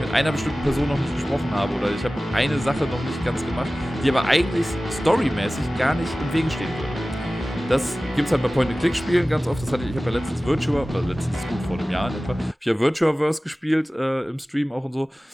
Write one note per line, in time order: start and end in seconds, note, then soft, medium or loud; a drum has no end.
0.03 0.15 A1 medium
0.03 0.20 A2 medium
0.03 0.20 E3 loud
0.03 0.19 A3 loud
0.03 snare loud
0.12 kick medium
0.19 0.30 A1 medium
0.19 0.33 A2 medium
0.19 0.34 E3 medium
0.19 0.35 A3 medium
0.19 kick loud
0.19 ride medium
0.34 0.45 F#2 medium
0.34 0.49 A2 medium
0.34 0.49 E3 medium
0.34 0.49 A3 medium
0.34 snare loud
0.42 kick medium
0.50 0.61 E1 loud
0.50 0.65 E2 medium
0.50 0.64 B2 loud
0.50 0.64 E3 loud
0.50 kick loud
0.50 ride medium
0.65 0.76 E1 medium
0.65 0.79 E2 medium
0.65 0.79 B2 medium
0.65 0.80 E3 loud
0.65 snare loud
0.79 0.90 E1 medium
0.79 0.95 E2 medium
0.79 0.95 B2 medium
0.79 0.93 E3 loud
0.79 kick loud
0.79 ride medium
0.95 1.06 E1 loud
0.95 1.08 E2 medium
0.95 1.09 B2 loud
0.95 1.09 E3 loud
0.95 snare loud
1.09 1.21 E1 medium
1.09 1.24 E2 loud
1.09 1.24 B2 loud
1.09 1.24 E3 loud
1.09 kick loud
1.09 ride medium
1.25 1.36 E1 medium
1.25 1.39 E2 medium
1.25 1.39 B2 medium
1.25 1.40 E3 loud
1.25 snare loud
1.33 kick medium
1.40 1.51 B1 medium
1.40 1.54 E2 medium
1.40 1.54 B2 loud
1.40 1.53 E3 medium
1.40 kick loud
1.40 ride medium
1.54 1.66 A#1 medium
1.54 1.69 E2 medium
1.54 1.69 B2 medium
1.54 1.68 E3 medium
1.54 snare loud
1.63 kick medium
1.70 1.92 B1 loud
1.70 1.85 B2 loud
1.70 1.85 F#3 loud
1.70 1.85 B3 loud
1.70 kick loud
1.70 ride medium
1.85 2.00 B2 medium
1.85 2.01 F#3 medium
1.85 2.01 B3 loud
1.85 snare loud
2.01 2.11 B1 medium
2.01 2.15 B2 medium
2.01 2.15 F#3 medium
2.01 2.15 B3 loud
2.01 kick loud
2.01 ride medium
2.15 2.26 A1 medium
2.15 2.31 A2 loud
2.15 2.30 E3 loud
2.15 2.30 A3 loud
2.15 snare loud
2.31 2.42 A1 medium
2.31 2.45 A2 loud
2.31 2.45 E3 loud
2.31 2.46 A3 loud
2.31 kick loud
2.31 ride medium
2.46 2.57 A1 loud
2.46 2.61 A2 medium
2.46 2.61 E3 medium
2.46 2.60 A3 medium
2.46 snare loud
2.54 kick medium
2.61 2.71 A1 medium
2.61 2.75 A2 medium
2.61 2.75 E3 medium
2.61 2.76 A3 medium
2.61 kick loud
2.61 ride medium
2.76 2.87 F#2 medium
2.76 2.89 A2 medium
2.76 2.90 E3 medium
2.76 2.90 A3 medium
2.76 snare loud
2.84 kick medium
2.90 3.01 E1 loud
2.90 3.05 E2 medium
2.90 3.04 B2 loud
2.90 3.03 E3 loud
2.90 kick loud
2.90 crash loud
3.04 3.16 E1 medium
3.04 3.19 E2 medium
3.04 3.20 B2 medium
3.04 3.20 E3 loud
3.04 snare loud
3.21 3.31 E1 medium
3.21 3.35 E2 medium
3.21 3.35 B2 medium
3.21 3.34 E3 medium
3.21 kick loud
3.21 ride medium
3.35 3.46 E1 loud
3.35 3.50 E2 medium
3.35 3.50 B2 medium
3.35 3.50 E3 medium
3.35 snare loud
3.49 3.61 E1 medium
3.49 3.65 E2 loud
3.49 3.65 B2 loud
3.49 3.64 E3 loud
3.49 kick loud
3.49 ride medium
3.65 3.76 E1 medium
3.65 3.80 E2 medium
3.65 3.80 B2 medium
3.65 3.80 E3 medium
3.65 snare loud
3.73 kick medium
3.80 3.91 B1 medium
3.80 3.95 E2 medium
3.80 3.94 B2 medium
3.80 3.94 E3 medium
3.80 kick medium
3.80 ride medium
3.94 4.06 E1 loud
3.94 4.10 E2 medium
3.94 4.09 B2 medium
3.94 4.09 E3 medium
3.94 snare loud
4.02 kick medium
4.09 4.32 B1 loud
4.09 4.25 B2 loud
4.09 4.25 F#3 loud
4.09 4.24 B3 loud
4.09 kick loud
4.09 ride medium
4.24 4.38 B2 medium
4.24 4.39 F#3 medium
4.24 4.39 B3 loud
4.24 snare loud
4.38 4.51 B1 medium
4.38 4.54 B2 medium
4.38 4.54 F#3 medium
4.38 4.54 B3 medium
4.38 kick loud
4.38 ride medium
4.54 4.66 A1 loud
4.54 4.70 A2 loud
4.54 4.69 E3 loud
4.54 4.69 A3 loud
4.54 snare loud
4.70 4.81 A1 medium
4.70 4.84 A2 loud
4.70 4.84 E3 loud
4.70 4.84 A3 loud
4.70 kick loud
4.70 ride medium
4.85 4.96 A1 medium
4.85 5.00 A2 medium
4.85 4.99 E3 medium
4.85 4.99 A3 medium
4.85 snare loud
4.93 kick medium
4.99 5.11 A1 medium
4.99 5.15 A2 medium
4.99 5.15 E3 medium
4.99 5.15 A3 medium
4.99 kick loud
4.99 ride medium
5.16 5.27 F#2 loud
5.16 5.30 A2 medium
5.16 5.30 E3 medium
5.16 5.30 A3 loud
5.16 snare loud
5.23 kick medium
5.30 5.42 E1 loud
5.30 5.45 E2 loud
5.30 5.45 B2 loud
5.30 5.45 E3 loud
5.30 kick loud
5.30 ride medium
5.45 5.56 E1 medium
5.45 5.60 E2 medium
5.45 5.60 B2 loud
5.45 5.61 E3 loud
5.45 snare loud
5.60 5.71 E1 medium
5.60 5.76 E2 medium
5.60 5.76 B2 medium
5.60 5.75 E3 loud
5.60 kick loud
5.60 ride medium
5.73 5.85 E1 loud
5.73 5.90 B2 medium
5.73 5.91 E3 loud
5.73 snare loud
5.78 5.90 E2 medium
5.90 6.01 E1 medium
5.90 6.05 E2 loud
5.90 6.05 B2 loud
5.90 6.04 E3 loud
5.90 kick loud
5.90 ride medium
6.04 6.16 E1 medium
6.04 6.19 E2 medium
6.04 6.20 B2 medium
6.04 6.20 E3 medium
6.04 snare loud
6.13 kick medium
6.20 6.31 B1 loud
6.20 6.35 E2 medium
6.20 6.34 B2 medium
6.20 6.34 E3 medium
6.20 kick loud
6.20 ride medium
6.35 6.46 C#2 loud
6.35 6.50 E2 medium
6.35 6.48 B2 loud
6.35 6.50 E3 medium
6.35 snare loud
6.43 kick medium
6.49 6.72 B1 loud
6.49 6.65 B2 medium
6.49 6.64 F#3 loud
6.49 6.64 B3 loud
6.49 kick loud
6.49 ride medium
6.65 6.78 B2 medium
6.65 6.79 F#3 medium
6.65 6.79 B3 medium
6.65 snare loud
6.80 6.91 G#1 medium
6.80 6.94 B2 medium
6.80 6.94 F#3 medium
6.80 6.94 B3 medium
6.80 kick loud
6.80 ride medium
6.94 7.06 A1 loud
6.94 7.09 A2 medium
6.94 7.09 E3 loud
6.94 7.08 A3 loud
6.94 snare loud
7.09 7.22 A1 medium
7.09 7.24 A2 medium
7.09 7.24 E3 loud
7.09 7.24 A3 loud
7.09 kick loud
7.09 snare medium
7.25 7.36 A1 loud
7.25 7.40 A2 medium
7.25 7.40 E3 medium
7.25 7.40 A3 medium
7.40 7.52 B1 medium
7.40 7.56 B2 medium
7.40 7.55 F#3 medium
7.40 7.55 B3 loud
7.40 kick loud
7.40 snare loud
7.55 7.66 A2 medium
7.55 7.69 B2 medium
7.55 7.70 F#3 medium
7.55 7.70 B3 medium
7.55 snare loud
7.70 7.85 B1 medium
7.70 7.87 B2 medium
7.70 7.86 F#3 loud
7.70 7.86 B3 loud
7.70 kick loud
7.70 open hi-hat medium
7.85 8.00 B1 medium
7.85 8.01 B2 medium
7.85 8.01 F#3 medium
7.85 8.01 B3 medium
7.85 snare loud
8.01 8.15 B1 medium
8.01 8.18 B2 medium
8.01 8.17 F#3 loud
8.01 8.16 B3 loud
8.01 kick loud
8.01 open hi-hat medium
8.17 8.30 B1 medium
8.17 8.31 B2 medium
8.17 8.31 F#3 medium
8.17 8.32 B3 loud
8.17 snare loud
8.31 8.45 B1 medium
8.31 8.47 B2 loud
8.31 8.46 F#3 loud
8.31 8.46 B3 loud
8.31 kick loud
8.31 open hi-hat medium
8.46 8.60 B1 medium
8.46 8.61 B2 medium
8.46 8.62 F#3 medium
8.46 8.62 B3 medium
8.46 snare loud
8.61 8.76 A2 medium
8.61 8.78 B2 medium
8.61 8.77 F#3 medium
8.61 8.77 B3 loud
8.61 kick loud
8.61 snare medium
8.77 8.91 B1 medium
8.77 8.92 B2 medium
8.77 8.92 F#3 medium
8.77 8.92 B3 medium
8.77 floor tom medium
8.92 9.04 E1 medium
8.92 9.06 E2 medium
8.92 9.07 B2 medium
8.92 9.07 E3 medium
8.92 kick loud
8.92 crash loud
9.05 9.18 E1 medium
9.05 9.22 E2 medium
9.05 9.22 B2 medium
9.05 snare loud
9.22 9.34 E1 medium
9.22 9.35 E2 medium
9.22 9.36 B2 medium
9.22 kick loud
9.22 open hi-hat medium
9.36 9.48 E1 medium
9.36 9.50 E2 medium
9.36 9.51 B2 medium
9.36 snare loud
9.52 9.64 E1 medium
9.52 9.66 E2 medium
9.52 9.66 B2 medium
9.52 kick loud
9.52 open hi-hat medium
9.66 9.79 E1 medium
9.66 9.80 E2 medium
9.66 9.81 B2 medium
9.66 snare loud
9.82 9.94 E1 medium
9.82 9.96 E2 medium
9.82 9.96 B2 medium
9.82 kick loud
9.82 open hi-hat medium
9.97 10.09 E1 medium
9.97 10.11 E2 medium
9.97 10.12 B2 medium
9.97 snare loud
10.13 10.25 E1 medium
10.13 10.26 E2 medium
10.13 10.27 B2 medium
10.13 10.28 E3 medium
10.13 kick loud
10.13 open hi-hat medium
10.27 10.40 E1 medium
10.27 10.41 E2 medium
10.27 10.42 B2 medium
10.27 snare loud
10.43 10.55 E1 medium
10.43 10.57 E2 medium
10.43 10.57 B2 medium
10.43 kick loud
10.43 open hi-hat medium
10.57 10.70 E1 medium
10.57 10.72 E2 medium
10.57 10.72 B2 medium
10.57 snare loud
10.73 10.85 E1 medium
10.73 10.87 E2 medium
10.73 10.87 B2 medium
10.73 kick loud
10.73 open hi-hat medium
10.86 10.99 E1 medium
10.86 11.02 E2 medium
10.86 11.03 B2 medium
10.86 snare loud
11.03 11.15 E1 medium
11.03 11.17 E2 medium
11.03 11.17 B2 medium
11.03 kick loud
11.03 open hi-hat medium
11.17 11.30 E2 medium
11.17 11.33 E2 medium
11.17 11.33 B2 medium
11.17 snare loud
11.34 11.46 D#2 medium
11.34 11.48 B2 medium
11.34 11.49 F#3 medium
11.34 11.49 B3 loud
11.34 kick loud
11.34 open hi-hat medium
11.47 11.60 D#2 medium
11.47 11.63 B2 medium
11.47 11.63 F#3 medium
11.47 snare loud
11.64 11.76 D#2 medium
11.64 11.78 B2 medium
11.64 11.78 F#3 medium
11.64 kick loud
11.64 open hi-hat medium
11.78 11.91 D#2 medium
11.78 11.93 B2 medium
11.78 11.93 F#3 medium
11.78 snare loud
11.94 12.06 D#2 medium
11.94 12.08 B2 medium
11.94 12.09 F#3 loud
11.94 kick loud
11.94 open hi-hat medium
12.09 12.21 D#2 medium
12.09 12.23 B2 medium
12.09 12.23 F#3 medium
12.09 snare loud
12.24 12.37 D#2 medium
12.24 12.38 B2 medium
12.24 12.38 F#3 medium
12.24 kick loud
12.24 open hi-hat medium
12.39 12.51 D#2 medium
12.39 12.52 B2 medium
12.39 12.52 F#3 medium
12.39 snare loud